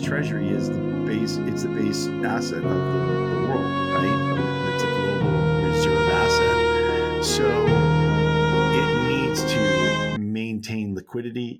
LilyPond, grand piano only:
\new Staff \with { instrumentName = "Grand piano" } { \time 3/4 \key fis \major \tempo 4 = 71 <gis,, gis,>8 b8 cis'8 gis8 cis'8 b8 | <fis,, fis,>8 ais8 <cis' fis'>8 cis8 <cis' fis'>8 ais8 | <dis,, dis,>8 ais8 <dis' fis'>8 ais,8 <dis' fis'>8 ais8 | <dis,, dis,>8 gis8 <bis fis'>8 dis8 <bis fis'>8 gis8 | }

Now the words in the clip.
Treasury is the base. It's the base asset of the the world, right? It's a global reserve asset. So it needs to maintain liquidity.